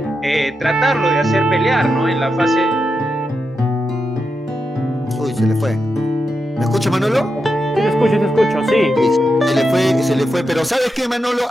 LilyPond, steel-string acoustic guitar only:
\new Staff \with { instrumentName = "Steel-string acoustic guitar" } { \clef bass \time 3/4 \key d \minor \tempo 4 = 101 << { r8 a'4 f'4 f'8 | <e bes c' e'>8 e'4 c'4. | r8 f'4 b4. | r8 e'4 d'4. |
f'4 a4 a8 c'8 | e'4 bes4 bes8 c'8 | } \\ { <d, d>4 d4 a,4 | c4 e4 d8 c8 | b,4 d4 c8 b,8 | a,4 d4 bes,8 c8 |
d,8 d4 d4. | c8 e4 e4. | } >> }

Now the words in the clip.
eh, tratarlo de hacer pelear, ¿no? En la fase. Uy, se le fue. ¿Me escucha, Manolo? Sí, te escucho, te escucho, sí. sí se, se, le fue, se le fue. Pero ¿sabes qué, Manolo?